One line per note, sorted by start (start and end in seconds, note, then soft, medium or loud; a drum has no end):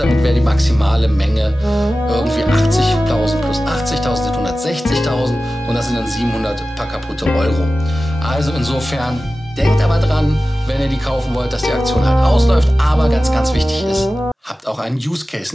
0.03 2.41 C#2 medium
0.03 2.47 E3 soft
0.03 2.48 B3 soft
0.03 4.81 B4 medium
0.03 4.82 C#5 medium
0.03 4.82 D#5 medium
0.08 2.50 D#4 soft
1.62 1.93 G#3 medium
1.92 2.25 B3 medium
2.23 2.54 D#4 medium
2.47 4.44 G#1 medium
2.47 4.85 E3 soft
2.47 4.87 B3 soft
2.51 4.88 D#4 soft
2.51 2.75 E4 medium
2.73 2.96 F#4 medium
2.94 3.15 E4 medium
3.13 3.45 D#4 medium
3.44 3.74 C#4 medium
3.72 4.89 B3 medium
4.49 muted upright bass stroke soft
4.85 7.20 A#1 medium
4.85 7.24 A#3 soft
4.85 7.22 C#4 medium
4.85 9.39 C5 medium
4.85 7.22 G#5 medium
4.90 7.25 C#4 soft
4.90 7.27 G#4 soft
4.96 7.27 C5 medium
7.24 9.20 D#2 medium
7.24 9.62 D#3 soft
7.24 9.39 C#4 medium
7.24 9.62 C#4 medium
7.24 9.63 G4 soft
7.24 9.63 C5 medium
7.24 9.39 F5 medium
7.24 14.32 G5 medium
9.23 9.58 A#1 medium
9.56 11.94 G#1 medium
9.56 14.30 C3 medium
9.56 11.94 A#4 medium
9.65 11.62 G4 soft
9.65 11.63 A#4 medium
11.63 14.32 G4 soft
11.63 14.32 A#4 soft
11.74 12.05 B3 medium
11.96 13.52 C2 medium
11.96 14.32 A#4 medium
12.04 12.33 C4 medium
12.32 12.61 A#3 medium
12.61 12.77 G3 soft
12.94 13.24 A#3 medium
13.22 13.55 C4 medium
13.53 13.93 D#2 medium
13.53 13.82 D#3 medium
13.80 14.15 G3 medium
13.97 14.32 A#1 medium
14.14 14.32 B3 medium